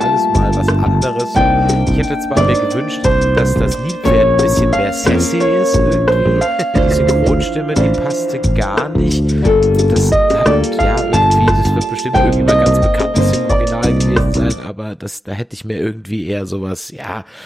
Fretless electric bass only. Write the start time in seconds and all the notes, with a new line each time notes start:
0.35 G1
0.86 G1
1.36 C2
1.87 C2
2.37 G1
3.04 C2
3.56 C2
4.06 A#1
4.57 A#1
5.07 F2
5.74 A#1
6.25 A#1
6.75 D2
7.27 D2
7.76 A1
8.44 A1
8.95 D2
9.45 G1
9.96 G1
10.46 D2
11.14 G1
11.65 G1
12.15 C2
12.66 C2
13.16 G1
13.84 C2
14.35 C2